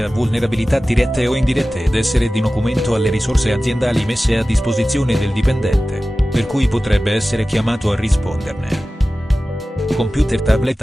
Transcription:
Already playing: A3 D4 F#4 A4 C5 D5 F#5 C6
0.07 F#1 D3 A3 C4 F#4 A4, high tom, shaker
0.23 A3 C4 F#4, high tom, shaker
0.37 D3 A3 C4 F#4 B4, mid tom, shaker
0.53 B1 C5, shaker
0.67 B1 D3 A3 C4 F#4 E5, floor tom, shaker
0.83 A3 C4 F#4 F#5, floor tom, shaker
0.96 C2 C3 G3 B3 C4 E4 G4 E5 B5, kick, closed hi-hat
1.01 C5
1.15 D5
1.26 C3 B3 E4 G4 C5 E5, closed hi-hat
1.43 B1 B3 E4 G4 C5, kick
1.56 C3 B3 E4 G4 B4 D5, snare, closed hi-hat
1.75 A4
1.86 C2 C3 B3 E4 G4, kick, closed hi-hat
2.02 B3 E4 G4 A4 B4 C5
2.16 G4 C5, kick, closed hi-hat
2.31 B3 E4 G4
2.45 C2 C3 B3 E4 G4 C5 E5, closed hi-hat
2.75 C3 B3 E4 G4 B4, snare, closed hi-hat
2.93 A4
3.05 B1 C3 B3 E4 G4 C5 E5, closed hi-hat
3.21 B3 E4 G4
3.34 C2 C3 G3 B3 C4 E4 G4, kick, closed hi-hat
3.39 B4
3.63 C3 B3 E4 G4 C5 E5, closed hi-hat
3.80 D2 B3 E4 G4
3.93 C3 B3 E4 G4 B4 D5, snare, closed hi-hat
4.11 closed hi-hat
4.23 C2 C3 B3 E4 G4, kick, closed hi-hat
4.40 B3 E4 G4 A4 C5, closed hi-hat
4.54 G4 C5 D5, kick, closed hi-hat
4.70 B3 E4 G4 C5
4.83 C2 C3 B3 E4 G4 C5 E5, closed hi-hat
5.02 B4
5.12 C3 B3 E4 G4, snare, closed hi-hat
5.31 G4
5.43 F#1 C3 G3 B3 C4 E4 G4 B4 C5 E5, kick, closed hi-hat
5.60 B3 E4 G4 A4
5.72 G1 G3 B3 D4 F#4 G4 D5 F#5 B5, kick, closed hi-hat
5.77 B4
6.02 G3 B3 D4 F#4 C5 E5, closed hi-hat
6.19 F#1 B3 D4 F#4, kick
6.32 G3 B3 D4 F#4 B4 D5, snare, closed hi-hat
6.49 A4, closed hi-hat
6.62 G1 G3 B3 D4 F#4, kick, closed hi-hat
6.78 B3 D4 F#4 G4 B4
6.92 G4 B4, kick, closed hi-hat
7.08 B3 D4 F#4
7.21 G1 G3 B3 D4 F#4 B4 D5, closed hi-hat
7.51 G3 B3 D4 F#4, snare, closed hi-hat
7.81 D#1 G3 B3 D4 F#4 B4 D5, closed hi-hat
7.97 B3 D4 F#4
8.09 E1 E3 G3 B3 D4 E4 G4, kick, closed hi-hat
8.13 B4 E5 B5
8.40 E3 B3 D4 G4 C5 E5, closed hi-hat
8.56 F#1 B3 D4 G4
8.70 E3 B3 D4 G4 B4 D5, snare, closed hi-hat
9.00 E1 E3 B3 D4 G4, kick, closed hi-hat
9.16 B3 D4 G4 B4
9.20 G4
9.30 E1 B4 D5, kick, closed hi-hat
9.46 F#1 B3 D4 G4 B4
9.59 E3 B3 D4 G4 C5 E5, closed hi-hat
9.76 G1 A4, snare
9.88 A1 E3 B3 D4 G4, snare, closed hi-hat
10.07 G4
10.19 B1 E3 B3 D4 G4 B4 D5, kick, closed hi-hat
10.36 G1 B3 D4 G4 A4
10.47 C2 C3 G3 B3 C4 E4 G4, kick, closed hi-hat, shaker
10.53 B4

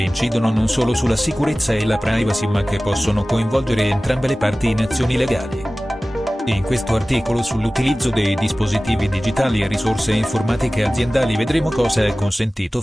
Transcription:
Already playing: G4 D5 G5
0.07 G3 A#3 D4 G4, kick, snare, closed hi-hat
0.19 G1 A#4, low woodblock
0.31 D5, closed hi-hat
0.44 G5, low woodblock
0.56 G1 G#3 C4 D#4 G#4, kick, closed hi-hat
0.69 C5, mid tom
0.81 D#5, closed hi-hat, low woodblock
0.94 D2 G#5
1.06 G#4 D#5, kick, snare, closed hi-hat, low woodblock
1.18 C5, snare
1.22 C6
1.31 G1 D#5, snare, closed hi-hat
1.43 G#5, closed hi-hat, mid tom, low woodblock
1.56 G#4, kick, closed hi-hat
1.68 G1 C5, snare, low woodblock
1.80 D#5, closed hi-hat
1.93 G#5
2.05 G#3 C4 D#4 G#4, kick, snare, closed hi-hat, low woodblock
2.17 G1 C5, snare, mid tom
2.29 D#5, snare, closed hi-hat, low woodblock
2.43 G#5
2.55 G1 G#3 C4 D#4 G#4, kick, closed hi-hat
2.67 C5, snare, low woodblock
2.80 D#5, closed hi-hat
2.92 D2 G#5, snare, mid tom, low woodblock
3.04 G#4, kick, snare, closed hi-hat
3.17 C5, snare
3.29 G1 D#5, closed hi-hat, low woodblock
3.42 G#5
3.54 G#4, kick, closed hi-hat, low woodblock
3.67 G1 C5, mid tom
3.79 G#3 C4 D#4 D#5, closed hi-hat, open hi-hat
3.91 G#5, closed hi-hat, low woodblock
4.03 G#4, kick, snare, closed hi-hat
4.16 G1 C5, low woodblock
4.29 D#5, closed hi-hat
4.41 G#5, mid tom
4.53 G1 G3 A#3 D4 G4, kick, closed hi-hat
4.66 A#4, low woodblock
4.76 D5, closed hi-hat
4.91 D2 G5, closed hi-hat, mid tom
5.02 G4 G5, kick, snare, closed hi-hat, low woodblock
5.15 A#4, snare
5.27 G1 D5, snare, closed hi-hat, low woodblock
5.40 G5, closed hi-hat
5.52 G4, kick, closed hi-hat
5.64 G1 A#4, snare, mid tom, low woodblock
5.77 D5, closed hi-hat
5.90 G5, closed hi-hat, low woodblock
6.01 G3 A#3 D4 G4, kick, snare, closed hi-hat
6.15 G1 A#4, snare
6.27 D5, snare, closed hi-hat, low woodblock
6.39 G5, closed hi-hat, mid tom
6.51 G1 G3 A#3 D4 G4, kick, closed hi-hat, low woodblock
6.64 A#4, snare
6.76 D5, closed hi-hat
6.88 D2 G5, snare, closed hi-hat, low woodblock
7.00 G4, kick, snare, closed hi-hat
7.14 A#4, snare, mid tom, low woodblock
7.26 G1 D5, closed hi-hat
7.39 G5, closed hi-hat
7.50 G4, kick, closed hi-hat, low woodblock
7.63 G1 A#4
7.75 G4, closed hi-hat, open hi-hat, low woodblock
7.88 G5, closed hi-hat, mid tom
8.00 G3 A#3 D4 G4, kick, snare, closed hi-hat
8.13 G1 A#4, low woodblock
8.25 D5, closed hi-hat
8.38 G5, closed hi-hat, low woodblock
8.50 G1 G3 C4 D#4 G4, kick, closed hi-hat
8.62 C5, mid tom
8.75 D#5, closed hi-hat, low woodblock
8.87 D2 G5, closed hi-hat
8.99 G4, kick, snare, closed hi-hat, low woodblock
9.12 C5, snare
9.24 G1 D#5, snare, closed hi-hat
9.37 G5, closed hi-hat, mid tom, low woodblock
9.49 G4, kick, closed hi-hat
9.62 G1 C5, snare, low woodblock
9.73 D#5, snare, closed hi-hat
9.86 G5, snare, closed hi-hat
9.93 D#5
9.99 G3 C4 D#4 G4, kick, snare, closed hi-hat, low woodblock
10.11 G1 C5, snare, closed hi-hat, mid tom
10.23 D#5, snare, closed hi-hat, low woodblock
10.36 G5, snare, closed hi-hat
10.48 G1 G3 C4 D#4 G4, kick, snare, closed hi-hat
10.61 C5, snare, low woodblock
10.73 D#5, snare, closed hi-hat
10.85 D2 G5, snare, closed hi-hat, mid tom, low woodblock
10.97 G4, kick, snare, closed hi-hat
11.10 C5, snare
11.22 G1 D#5, closed hi-hat, low woodblock
11.35 G5, closed hi-hat
11.47 G4, kick, closed hi-hat, low woodblock
11.60 G1 C5, mid tom
11.72 G4, snare, closed hi-hat
11.85 G5, snare, closed hi-hat, low woodblock
11.97 G3 C4 D#4 G4, kick, snare, closed hi-hat
12.09 G2 C5, snare, closed hi-hat, low woodblock
12.22 D#5, snare, closed hi-hat

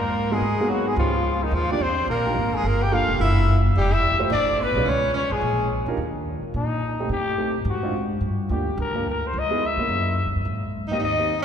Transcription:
Already playing: G#2 A#3 A#4
0.31 G#3 A#3 B3 D#4 F#4 G#4
0.41 G#2
0.60 A#3 B3 D#4 F#4 G#4
0.69 F#3 F#4
0.88 G#3 G#4
0.96 C#2 F3 B3 C#4 D#4 F4 G4
1.43 D#3 D#4
1.51 D#2 F3 F4
1.71 A#3 D4 D#4 F4 G4 D5
1.80 E2 C4 C5
2.08 A#1 A#3 A#4
2.26 A#3 D4 D#4 F4 G4
2.35 G#1
2.54 G#3 G#4
2.63 G1 A#3 A#4
2.83 G4 G5
2.92 A#3 D4 F4 G4 A4 F5
3.08 F1
3.19 F#1 E4 E5
3.75 F1 G3 G4
3.92 E4 E5
4.12 G1
4.19 F#1 A3 E4 F4 G4 C5
4.30 A1 D4 D5
4.60 B3 B4
4.75 B1 C#4 D#4 F4 G#4 C#5
4.85 C#2 C#4
4.89 C#5
5.13 C#4 C#5
5.30 A1 G#3 G#4
5.41 A#1
5.86 D2 D4 D#4 F4 G4 A#4
5.97 D#2
6.42 muted upright bass stroke
6.54 A#2 D#4
7.00 A3 C4 D#4 G4
7.09 A2 G4
7.38 A3 C4 D#4 G4
7.65 G#2
7.69 F#4
7.83 C4 D4 D#4 F4
8.21 G2
8.49 D2 A#3 D4 F4 G4
8.77 D2 A#4
8.95 A#3 D4 F4 A#4
9.09 A#4
9.27 C5
9.33 C#2
9.39 D#5
9.50 B3 D#4 E4 G#4
9.66 E5
9.77 C#3 A#3 C#4 E4 A#4
9.89 F#2
10.26 G#2
10.36 F#2
10.45 G#2
10.88 A#3 C4 D#4 G4 D#5
10.99 D#2 D#4 D#5
11.19 A#3 C4 D#4 G4

